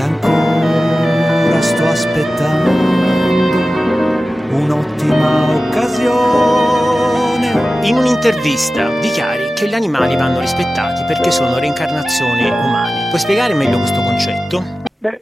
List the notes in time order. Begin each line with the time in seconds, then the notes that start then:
Already playing: F1 F2 G#3 D#4 F4 B4 C5
0.22 A#1 A#2 G#3 D4 F4 A#4 F5
0.30 D#4
0.63 D#5
1.04 D5
1.44 A#1 A#2 G#3 D4 F4
1.48 A#4
2.26 D#5
2.64 C2 C3 A#3 D#4 G4 C5
3.86 A#3 D#4 G4 C5
5.09 C2 C3 A#3 D#4 G4 D#5
5.52 F5
5.94 D#5
6.31 D#2 D#3 C4 D#4 G#4 D5
6.41 D#5
6.95 D#5
7.16 G5
7.54 D#2 D#3 A#3 D#4 G4 C5 F5
7.64 D#5
7.97 D#5
8.38 C5
8.74 A#3 D#4 G4 F5
8.79 D5
9.98 F1 F2 C4 F4 A4 D#5 F5
10.41 G5
10.83 F5
11.19 C4 F4 A4 C5
11.85 F5
12.06 A5
12.41 A#1 A#2 A#3 F4 G#4 C5
12.46 G#5
12.51 D5
12.84 G5
13.24 D#5
13.64 G1 G2 A#3 F4 G4 D5 F5
13.70 B3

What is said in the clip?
ancora sto aspettando un'ottima occasione. In un'intervista dichiari che gli animali vanno rispettati perché sono reincarnazioni umane. Puoi spiegare meglio questo concetto? Beh,